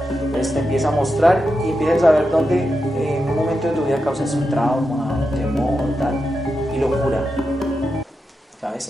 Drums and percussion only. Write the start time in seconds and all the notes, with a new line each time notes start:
0.10 kendang high
0.34 kendang high
0.46 kendang slap
1.03 kendang low
1.14 kendang slap
1.26 kendang high, kendang low
1.37 kendang slap
1.48 kendang low
1.61 kendang slap
1.72 kendang high
1.85 kendang slap
1.95 kendang high
2.18 kendang high
2.29 kendang slap
2.40 kendang high
2.84 kendang low
2.96 kendang slap
3.08 kendang low
3.20 kendang slap
3.30 kendang low
3.40 kendang slap
3.63 kendang slap
3.74 kendang high
3.85 kendang slap
3.97 kendang high
4.07 kendang slap
4.30 kendang slap
4.42 kendang low
5.10 kendang low
5.23 kendang slap
5.33 kendang high
5.45 kendang slap
5.57 kendang high
5.79 kendang high
5.91 kendang slap
6.02 kendang high
6.46 kendang low
6.59 kendang slap
6.71 kendang low
6.83 kendang slap
6.94 kendang low
7.05 kendang slap
7.27 kendang slap
7.39 kendang high
7.62 kendang high
7.73 kendang slap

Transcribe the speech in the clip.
Entonces te empieza a mostrar y empiezas a ver dónde en un momento de tu vida causas un trauma, un temor, tal, y lo cura. ¿Sabes?